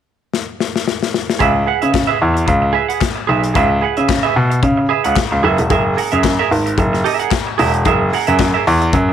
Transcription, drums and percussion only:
0.33 snare medium
0.60 snare medium
0.76 snare medium
0.88 snare medium
1.03 snare medium
1.14 snare medium
1.30 snare loud
1.40 kick medium
1.40 closed hi-hat medium
1.82 closed hi-hat soft
1.94 kick loud
1.94 snare medium
1.94 clap medium
1.94 closed hi-hat soft
2.37 closed hi-hat soft
2.48 kick loud
2.48 closed hi-hat soft
2.90 closed hi-hat soft
3.01 kick loud
3.01 snare loud
3.01 clap medium
3.01 closed hi-hat medium
3.44 closed hi-hat soft
3.55 kick loud
3.55 closed hi-hat medium
3.97 closed hi-hat soft
4.09 kick loud
4.09 snare medium
4.09 clap medium
4.09 closed hi-hat soft
4.52 closed hi-hat soft
4.63 kick medium
4.63 closed hi-hat medium
5.05 closed hi-hat soft
5.16 kick loud
5.16 snare loud
5.16 clap medium
5.16 closed hi-hat medium
5.58 closed hi-hat soft
5.70 kick loud
5.70 closed hi-hat medium
5.98 open hi-hat medium
6.12 closed hi-hat soft
6.23 kick medium
6.23 snare loud
6.23 clap medium
6.23 closed hi-hat medium
6.52 open hi-hat medium
6.67 closed hi-hat soft
6.78 kick medium
6.78 closed hi-hat medium
6.94 snare soft
7.05 open hi-hat medium
7.20 closed hi-hat soft
7.31 kick loud
7.31 snare loud
7.31 clap medium
7.31 closed hi-hat medium
7.59 open hi-hat medium
7.74 closed hi-hat soft
7.85 kick medium
7.85 closed hi-hat medium
8.13 open hi-hat medium
8.27 closed hi-hat soft
8.39 kick loud
8.39 snare loud
8.39 clap medium
8.39 closed hi-hat medium
8.67 open hi-hat medium
8.82 closed hi-hat soft
8.93 kick loud
8.93 closed hi-hat medium

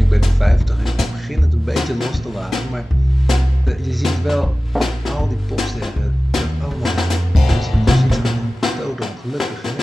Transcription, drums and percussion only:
0.22 snare soft
0.22 hi-hat pedal soft
0.47 kick soft
0.61 brush sweep soft
0.61 kick soft
0.85 snare soft
0.99 snare soft
0.99 hi-hat pedal soft
1.37 brush sweep soft
1.37 kick soft
1.76 snare soft
1.76 hi-hat pedal soft
2.00 snare soft
2.14 brush sweep soft
2.14 kick soft
2.52 snare soft
2.52 hi-hat pedal soft
2.91 brush sweep soft
2.91 kick soft
3.29 snare soft
3.29 hi-hat pedal soft
3.67 brush sweep soft
3.67 kick soft
4.04 snare soft
4.04 hi-hat pedal medium
4.29 snare soft
4.43 brush sweep soft
4.43 kick soft
4.81 snare soft
4.81 hi-hat pedal soft
5.05 snare soft
5.19 brush sweep soft
5.19 kick soft
5.58 snare soft
5.58 hi-hat pedal medium
5.82 snare soft
5.96 brush sweep soft
5.96 kick soft
6.34 snare soft
6.34 hi-hat pedal medium
6.85 snare soft
6.98 snare medium
7.10 snare soft
7.10 hi-hat pedal medium
7.35 kick medium
7.35 crash medium
7.49 brush sweep soft
7.49 snare soft
7.87 snare medium
8.11 snare soft
8.25 brush sweep soft
8.25 snare soft
8.63 snare medium
9.02 brush sweep soft
9.02 snare soft
9.40 snare medium
9.64 snare soft
9.79 brush sweep soft
9.79 snare soft

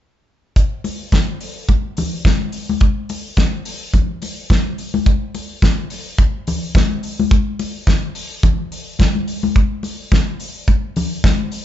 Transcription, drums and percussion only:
0.56 kick loud
0.56 closed hi-hat medium
0.84 open hi-hat medium
0.84 muted conga soft
1.12 kick medium
1.12 snare loud
1.12 closed hi-hat medium
1.12 high conga medium
1.41 open hi-hat medium
1.69 kick medium
1.69 closed hi-hat soft
1.69 muted conga medium
1.97 open hi-hat medium
1.97 muted conga soft
1.97 low conga medium
2.25 kick loud
2.25 snare loud
2.25 closed hi-hat medium
2.25 high conga medium
2.52 open hi-hat medium
2.69 high conga medium
2.81 kick loud
2.81 closed hi-hat medium
3.09 open hi-hat medium
3.09 muted conga soft
3.37 kick medium
3.37 snare loud
3.37 closed hi-hat medium
3.37 high conga medium
3.65 open hi-hat medium
3.94 kick medium
3.94 closed hi-hat soft
3.94 muted conga soft
3.94 low conga medium
4.22 open hi-hat medium
4.22 muted conga soft
4.50 kick loud
4.50 snare loud
4.50 closed hi-hat medium
4.50 high conga medium
4.78 open hi-hat medium
4.94 high conga medium
5.06 kick loud
5.06 closed hi-hat medium
5.35 open hi-hat medium
5.35 muted conga soft
5.62 kick medium
5.62 snare loud
5.62 closed hi-hat medium
5.62 high conga medium
5.90 open hi-hat medium
6.18 kick loud
6.18 closed hi-hat soft
6.18 muted conga soft
6.47 open hi-hat medium
6.47 low conga medium
6.75 kick loud
6.75 snare loud
6.75 closed hi-hat medium
6.75 high conga medium
7.03 open hi-hat medium
7.20 high conga medium
7.31 kick loud
7.31 closed hi-hat medium
7.59 open hi-hat medium
7.59 muted conga soft
7.87 kick loud
7.87 snare loud
7.87 closed hi-hat medium
7.87 high conga medium
8.15 open hi-hat medium
8.43 kick loud
8.43 closed hi-hat medium
8.43 muted conga medium
8.43 low conga medium
8.72 open hi-hat medium
8.99 kick loud
8.99 snare loud
8.99 closed hi-hat medium
8.99 high conga medium
9.15 high conga soft
9.28 open hi-hat medium
9.43 high conga medium
9.56 kick loud
9.56 closed hi-hat medium
9.83 open hi-hat medium
9.83 muted conga soft
10.12 kick loud
10.12 snare medium
10.12 closed hi-hat medium
10.12 high conga medium
10.40 open hi-hat medium
10.68 kick medium
10.68 closed hi-hat soft
10.68 muted conga soft
10.96 open hi-hat medium
10.96 low conga medium
11.24 kick loud
11.24 snare loud
11.24 closed hi-hat medium
11.24 high conga medium
11.52 open hi-hat medium

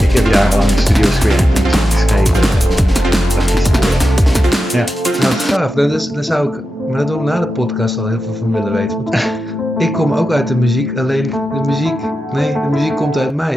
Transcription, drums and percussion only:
0.09 snare soft
0.17 snare soft
0.17 closed hi-hat medium
0.17 shaker medium
0.33 snare loud
0.33 closed hi-hat medium
0.51 closed hi-hat medium
0.51 open hi-hat medium
0.51 shaker medium
0.60 snare soft
0.69 closed hi-hat medium
0.78 snare soft
0.87 kick loud
0.87 closed hi-hat medium
0.87 shaker medium
0.95 snare medium
0.95 shaker soft
1.04 snare loud
1.04 closed hi-hat medium
1.12 snare medium
1.12 shaker soft
1.21 snare soft
1.21 open hi-hat medium
1.21 shaker medium
1.30 snare soft
1.39 kick loud
1.39 closed hi-hat medium
1.56 snare soft
1.56 closed hi-hat medium
1.56 shaker medium
1.74 snare loud
1.74 closed hi-hat medium
1.82 snare soft
1.91 closed hi-hat medium
1.91 open hi-hat medium
1.91 shaker medium
2.08 closed hi-hat medium
2.17 closed hi-hat soft
2.26 kick medium
2.26 closed hi-hat medium
2.26 shaker medium
2.35 snare soft
2.35 shaker soft
2.43 snare loud
2.43 closed hi-hat medium
2.52 kick loud
2.52 snare soft
2.52 shaker soft
2.61 closed hi-hat medium
2.61 open hi-hat medium
2.61 shaker medium
2.70 snare soft
2.77 kick loud
2.77 closed hi-hat medium
2.87 snare soft
2.95 snare soft
2.95 closed hi-hat medium
2.95 shaker medium
3.13 snare loud
3.13 closed hi-hat medium
3.31 closed hi-hat medium
3.31 open hi-hat medium
3.31 shaker medium
3.39 snare soft
3.48 closed hi-hat medium
3.48 closed hi-hat loud
3.57 snare soft
3.65 kick loud
3.65 closed hi-hat medium
3.65 closed hi-hat loud
3.65 shaker medium
3.74 snare medium
3.74 shaker soft
3.83 snare loud
3.83 closed hi-hat medium
3.91 snare medium
3.91 shaker soft
4.00 snare loud
4.00 snare soft
4.00 closed hi-hat medium
4.00 open hi-hat medium
4.00 shaker medium
4.18 kick loud
4.18 closed hi-hat medium
4.26 snare loud
4.26 closed hi-hat medium
4.35 kick medium
4.35 snare soft
4.35 closed hi-hat medium
4.35 shaker medium
4.44 closed hi-hat medium
4.52 snare loud
4.52 closed hi-hat medium
4.61 snare soft
4.70 closed hi-hat medium
4.70 open hi-hat medium
4.70 shaker medium
4.87 closed hi-hat medium
4.96 closed hi-hat soft
5.05 closed hi-hat loud
5.05 closed hi-hat medium
5.05 shaker medium
5.14 snare soft
5.14 shaker soft
5.22 snare loud
5.22 closed hi-hat medium
5.31 snare medium
5.31 shaker soft
5.40 snare medium
5.40 closed hi-hat medium
5.40 open hi-hat medium
5.40 shaker medium
5.44 snare medium
5.44 closed hi-hat medium
5.49 snare medium
5.49 closed hi-hat medium
5.53 snare medium
5.53 closed hi-hat medium

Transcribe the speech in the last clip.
Ik heb jarenlang in studio's gewerkt en muziek geschreven en eh, met artiesten gewerkt. En, ja. Nou, wat gaaf. Daar zou ik, maar daar doen we na de podcast al heel veel van willen weten. Want ik kom ook uit de muziek, alleen de muziek, nee, de muziek komt uit mij.